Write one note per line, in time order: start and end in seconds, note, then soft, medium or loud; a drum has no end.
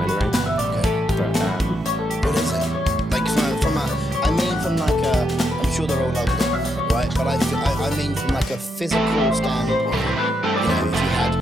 0.00 0.81 E2 medium
0.00 0.84 E3 soft
0.00 0.59 G3 medium
0.00 0.84 B3 medium
0.07 0.80 F#4 soft
0.07 0.20 B4 medium
0.07 closed hi-hat medium
0.20 0.31 E1 medium
0.20 0.33 G4 medium
0.20 kick medium
0.32 0.55 G1 medium
0.32 0.81 B2 medium
0.32 0.46 B4 medium
0.32 snare medium
0.32 closed hi-hat medium
0.46 0.58 E5 medium
0.58 0.82 A1 medium
0.58 0.85 G3 soft
0.58 0.84 D5 medium
0.58 closed hi-hat medium
0.84 1.04 A1 medium
0.84 2.83 A2 medium
0.84 1.59 E3 medium
0.84 1.85 G3 medium
0.84 1.09 C#4 medium
0.84 1.34 G4 medium
0.84 1.09 A4 medium
0.84 kick loud
0.84 closed hi-hat medium
1.09 1.51 A1 medium
1.09 2.83 C#4 soft
1.09 1.34 G4 medium
1.09 kick medium
1.09 closed hi-hat medium
1.34 2.10 F#4 medium
1.34 1.47 A4 medium
1.34 snare loud
1.34 closed hi-hat medium
1.47 1.73 B4 medium
1.59 1.81 A1 medium
1.59 3.40 E3 medium
1.59 kick medium
1.59 closed hi-hat medium
1.84 2.23 A1 medium
1.84 2.60 G3 medium
1.84 1.99 C#5 medium
1.84 closed hi-hat medium
1.99 2.24 A4 medium
2.10 2.89 G4 medium
2.10 closed hi-hat medium
2.23 2.75 E2 medium
2.23 2.35 C#5 medium
2.23 kick medium
2.35 2.83 E2 medium
2.35 2.49 C#5 medium
2.35 snare loud
2.35 closed hi-hat medium
2.49 2.62 E5 medium
2.60 3.86 G3 medium
2.60 2.73 C#5 medium
2.60 snare soft
2.60 closed hi-hat medium
2.75 2.99 C#5 medium
2.86 2.97 E2 loud
2.86 4.35 A2 medium
2.86 kick loud
2.86 closed hi-hat medium
2.99 3.09 A1 medium
2.99 kick medium
3.11 3.53 A1 medium
3.11 4.85 C#4 medium
3.11 3.25 B4 medium
3.11 kick medium
3.11 closed hi-hat medium
3.25 3.39 A4 medium
3.37 4.11 F#4 medium
3.37 3.50 G4 medium
3.37 snare loud
3.37 closed hi-hat medium
3.51 3.63 A4 medium
3.61 4.14 C#2 medium
3.61 5.63 E3 medium
3.61 3.76 C#5 medium
3.61 kick medium
3.61 open hi-hat medium
3.76 3.89 B4 medium
3.86 5.88 G3 medium
3.86 4.14 C#5 medium
3.86 closed hi-hat medium
4.12 5.38 G4 medium
4.12 4.26 C#5 medium
4.12 closed hi-hat medium
4.25 4.77 A1 medium
4.25 4.39 A4 medium
4.25 kick medium
4.36 4.62 G2 medium
4.36 4.50 C#5 medium
4.36 snare loud
4.36 closed hi-hat medium
4.51 4.64 F#5 medium
4.60 4.85 F#2 medium
4.60 4.89 E5 medium
4.60 closed hi-hat medium
4.76 snare soft
4.86 5.09 E1 medium
4.86 6.86 E2 medium
4.86 5.13 A4 medium
4.86 kick loud
4.86 closed hi-hat medium
5.03 snare soft
5.13 5.55 E1 medium
5.13 7.16 B3 medium
5.13 5.38 G4 medium
5.13 kick medium
5.13 closed hi-hat medium
5.28 snare soft
5.38 6.15 G4 medium
5.38 5.51 A4 medium
5.38 snare loud
5.38 closed hi-hat medium
5.51 5.77 B4 medium
5.63 5.85 E1 medium
5.63 6.87 E3 medium
5.63 kick medium
5.63 closed hi-hat medium
5.88 6.27 E1 medium
5.88 6.63 G3 medium
5.88 6.02 C#5 medium
5.88 closed hi-hat medium
6.02 6.27 B4 medium
6.15 6.88 F#4 medium
6.15 closed hi-hat medium
6.27 6.79 B1 medium
6.27 6.39 C#5 medium
6.27 kick medium
6.27 snare soft
6.38 6.87 B2 medium
6.38 6.53 C#5 medium
6.38 snare loud
6.38 closed hi-hat medium
6.53 6.66 E5 medium
6.64 7.90 G3 medium
6.64 6.77 C#5 medium
6.64 closed hi-hat medium
6.78 7.03 C#5 medium
6.90 7.01 B1 loud
6.90 8.38 E2 medium
6.90 kick loud
6.90 closed hi-hat medium
7.02 7.13 E1 medium
7.02 kick medium
7.15 7.57 E1 medium
7.15 7.28 B4 medium
7.15 kick medium
7.15 closed hi-hat medium
7.28 7.41 A4 medium
7.40 8.16 G4 medium
7.40 7.53 G4 medium
7.40 snare loud
7.40 closed hi-hat medium
7.53 7.65 A4 medium
7.65 8.18 G1 medium
7.65 8.38 E3 medium
7.65 7.78 B4 medium
7.65 kick medium
7.65 open hi-hat medium
7.78 7.91 A4 medium
7.91 9.16 G3 medium
7.91 8.16 B4 medium
7.91 closed hi-hat medium
8.16 8.39 F#4 medium
8.16 8.29 B4 medium
8.16 closed hi-hat medium
8.29 8.39 E1 medium
8.29 8.42 G4 medium
8.29 kick medium
8.41 kick medium
8.41 crash medium
8.91 9.74 A1 medium
8.91 10.43 A2 medium
8.91 9.24 E3 medium
8.91 9.25 A3 medium
8.91 9.25 C4 medium
8.91 10.94 E4 medium
8.91 9.25 E4 medium
8.91 9.18 A4 loud
9.17 9.92 G3 medium
9.17 9.30 E5 medium
9.31 9.43 C5 medium
9.43 10.18 C4 medium
9.43 9.68 G4 medium
9.67 10.97 E3 medium
9.67 9.93 C5 medium
9.92 10.13 C2 medium
9.92 10.25 E3 medium
9.92 10.94 G3 medium
9.92 10.26 A3 medium
9.92 10.26 C4 medium
9.92 10.26 E4 medium
9.92 10.06 A4 medium
10.06 10.18 C5 medium
10.18 11.40 C4 medium
10.18 10.43 B4 medium
10.43 10.68 G2 medium
10.43 10.76 E3 medium
10.43 10.76 A3 medium
10.43 10.76 C4 medium
10.43 10.76 E4 loud
10.43 10.55 A4 medium
10.56 10.68 D5 medium
10.68 10.88 E2 loud
10.68 10.93 F#2 medium
10.68 10.94 C5 medium
10.93 11.40 F1 loud
10.93 11.40 F2 medium
10.93 11.26 F3 medium
10.93 11.26 A3 medium
10.93 11.27 C4 medium
10.93 11.40 E4 medium
10.93 11.26 F4 loud
10.93 11.06 A4 loud
11.06 11.19 B4 medium
11.19 11.40 A3 medium
11.19 11.40 A4 medium